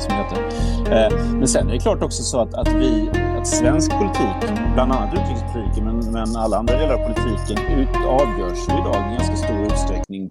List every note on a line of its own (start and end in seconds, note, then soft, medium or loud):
0.00 0.56 F1 medium
0.10 0.36 C4 medium
0.35 0.85 A#3 medium
0.59 1.06 F1 medium
0.85 1.10 G#3 medium
1.10 1.57 F1 loud
1.10 2.08 A#3 medium
1.60 2.58 F1 medium
2.62 3.09 F1 medium
2.62 3.14 D#4 medium
3.12 3.59 F1 loud
3.12 3.52 F4 medium
3.52 3.90 D#4 medium
3.64 4.61 F1 medium
3.90 4.14 C#4 medium
4.15 4.38 C4 medium
4.41 4.47 A#3 medium
4.47 4.54 G#3 medium
4.56 4.92 A#3 medium
4.65 5.11 F1 medium
4.93 5.15 C4 medium
5.16 5.62 F1 loud
5.16 6.12 C#4 medium
5.65 6.62 F1 medium
6.66 7.13 F1 medium
6.66 7.14 D#4 medium
7.16 7.64 F1 loud
7.16 7.52 F4 medium
7.56 7.93 F#4 medium
7.67 8.64 F1 medium
7.94 8.17 F4 medium
8.19 8.69 F4 medium
8.68 9.14 F1 medium
8.68 8.93 C#4 medium
8.93 9.19 F4 medium
9.18 9.65 F1 loud
9.18 9.41 D#4 medium
9.43 9.69 D#4 medium
9.69 10.04 F1 medium
9.69 10.04 C#4 medium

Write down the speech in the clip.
som det heter. Eh, men sen är det klart också så att, att, vi, att svensk politik, bland annat utrikespolitiken men, men alla andra delar av politiken, ut, avgörs ju idag i ganska stor utsträckning